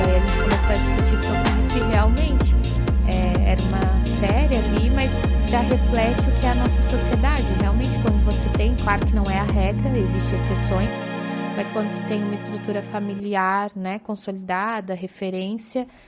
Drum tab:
HH |x-oxx-oxx-oxx-ox|x-oxx-oxx-oxx-ox|x-oxx-oxx-oxx-ox|x-oxx-oxx-oxx-ox|
CP |----x-------x---|----------------|----------------|----------------|
BD |o---o---o---o---|o---o---o---o---|o---o---o---o---|o---o---o---o---|

HH |x-oxx-oxx-oxx-ox|----------------|----------------|
CP |----------------|----------------|----------------|
BD |o---o---o---o---|o---------------|----------------|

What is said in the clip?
Aí a gente começou a discutir sobre isso e realmente é, era uma série ali, mas já reflete o que é a nossa sociedade. Realmente, quando você tem, claro que não é a regra, existem exceções, mas quando se tem uma estrutura familiar, né, consolidada, referência,